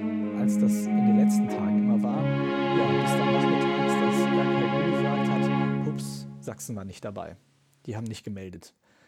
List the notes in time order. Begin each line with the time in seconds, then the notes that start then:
Already playing: G#2 A3 C4 D#4
0.23 G#3 C5
0.85 F#4
1.51 D#4 F#4 C5
2.15 C#2 C#3 C#4 F4 G#4 C#5
2.22 C#4
2.29 F4
2.36 G#4
2.43 F5